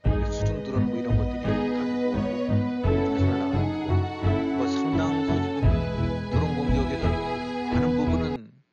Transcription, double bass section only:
X:1
M:4/4
L:1/8
Q:1/4=86
K:G#phr
V:1 name="Double bass section" clef=bass
G,,, G,,, G,,, G,,, G,,, z G,,, G,,, | F,,, F,,, F,,, F,,, F,,, z F,,, F,,, | E,,, E,,, E,,, E,,, E,,, z E,,, E,,, |]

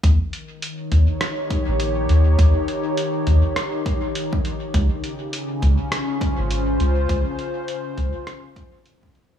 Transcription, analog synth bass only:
X:1
M:4/4
L:1/16
Q:"Swing 16ths" 1/4=102
K:Ebmix
V:1 name="Analog synth bass" clef=bass
E,, z4 z E,, z4 B,,,3 E,,2 | E,, z4 z E,, z8 z | D,, z4 z D,, z4 A,,,3 D,,2 | D,, z4 z D,, z8 z |]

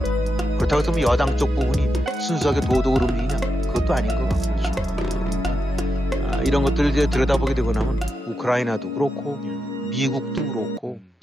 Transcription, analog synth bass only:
X:1
M:4/4
L:1/8
Q:"Swing 16ths" 1/4=89
K:Gblyd
V:1 name="Analog synth bass" clef=bass
A,,,3 _C,,3 z2 | G,,,3 =A,,,3 _F,,,2 | G,,,3 =A,,,4 _A,,, | z8 |]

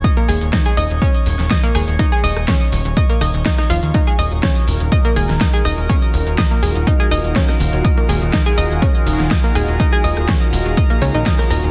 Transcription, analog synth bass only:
X:1
M:4/4
L:1/16
Q:1/4=123
K:Ebm
V:1 name="Analog synth bass" clef=bass
z2 E,,, E,,, z2 E,,, E,,, z2 E,,, E,,, z2 E,,, E,,, | z2 E,,, E,,, z2 E,,, E,,, z2 E,,, E,,, z2 E,,, E,, | z2 E,,, E,,, z2 E,,, E,,, z2 E,,, E,,, z2 E,,, E,,, | z2 E,,, E,,, z2 E,,, E,,, z2 E,,, E,,, z2 E,,, E,,, |
z2 E,,, E,,, z2 E,,, E,,, z2 E,,, E,,, z2 E,,, E,,, | z2 E,,, E,,, z2 E,,, E,,, z2 D,, B,,, z2 E,,, E,,, |]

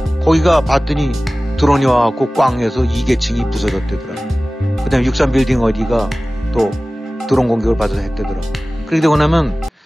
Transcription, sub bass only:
X:1
M:4/4
L:1/16
Q:"Swing 16ths" 1/4=99
K:Am
V:1 name="Sub bass" clef=bass
D,,2 D,, A,,,6- A,,, D,, z4 z | z2 D,, A,,,6- A,,, z2 D,, z G,, A,,, | A,,,2 A,,, E,,,6- E,,, A,,, z4 z | z2 A,,, E,,,6- E,,, z2 C,,2 E,,,2 |]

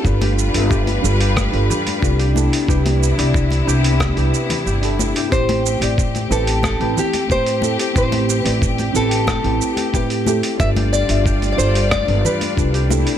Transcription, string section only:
X:1
M:4/4
L:1/8
Q:1/4=91
K:Gmix
V:1 name="String section"
[G,DFB]6- [G,DFB] [C,B,E]- | [C,B,E]8 | [A,CG]8- | [A,CG]8 |
[G,DFd]6- [G,DFd] [B,,C,E] |]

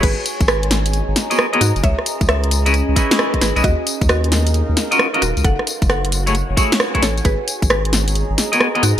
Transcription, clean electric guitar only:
X:1
M:4/4
L:1/16
Q:"Swing 16ths" 1/4=133
K:G#m
V:1 name="Clean electric guitar"
z8 z3 [B,FGAd] z [B,FGAd] z2 | z6 z [CEGBd] z2 [CEGBd]4- [CEGBd] [CEGBd] | z8 z3 [C^EFAd] z [CEFAd] z2 | z6 z [=A,EFGc] z2 [A,EFGc] z2 [A,EFGc] z2 |
z8 z3 [B,FGAd] z [B,FGAd] z2 |]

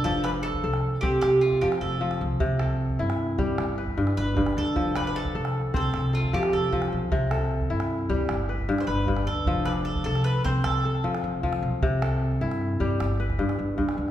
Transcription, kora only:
X:1
M:12/8
L:1/8
Q:3/8=102
K:Flyd
V:1 name="Kora"
z d3 z c3 z4 | z A3 z G2 B3 z2 | z d3 z c2 A3 z2 | z A3 z G2 B3 z2 |
z d3 z c2 A3 z2 | z A3 z G2 B3 z2 |]
V:2 name="Kora" clef=bass
F,2 z A2 C2 z F,2 F,2 | C,2 z E2 G, z2 G,,2 G,,2 | F,2 z A2 C2 z F,2 F,2 | C,2 z E2 G, z2 G,,2 G,,2 |
F,2 z A2 C2 z F,2 F,2 | C,2 z E2 G, z2 G,,2 G,,2 |]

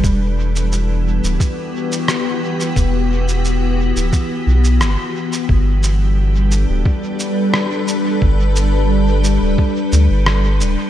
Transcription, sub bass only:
X:1
M:4/4
L:1/16
Q:1/4=88
K:G
V:1 name="Sub bass" clef=bass
E,,,6- E,,, D,,, z8 | E,,,6- E,,, D,,, z2 B,,,2 G,,, z3 | G,,,6- G,,, D,,, z8 | G,,,6- G,,, D,,, z2 D,, G,,,3 D,,, z |]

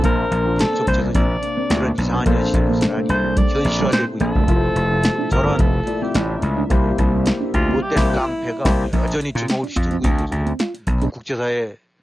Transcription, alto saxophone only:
X:1
M:4/4
L:1/16
Q:1/4=108
K:Bblyd
V:1 name="Alto saxophone"
B4 A2 c2 d6 z2 | z6 c2 d4 c2 A2- | A6 B2 A3 G3 z2 | z6 F2 G2 E4 z2 |
z16 |]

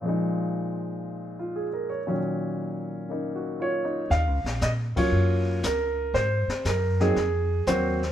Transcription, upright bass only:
X:1
M:4/4
L:1/8
Q:"Swing" 1/4=118
K:Ebm
V:1 name="Upright bass" clef=bass
z8 | z8 | (3E,, D,, B,,, B,, z G,,2 D,,2 | A,, z G,,2 F,,2 E,,2 |]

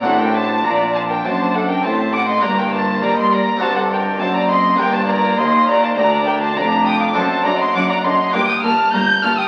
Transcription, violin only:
X:1
M:4/4
L:1/16
Q:1/4=102
K:Gm
V:1 name="Violin"
^f g a2 b2 a g a2 f g a2 d' c' | b g a2 b c' b2 a ^f g2 a b c'2 | g a b2 c'2 b a b2 g a b2 e' d' | a2 b c' d' b c'2 d' e' f'2 g'2 f' e' |]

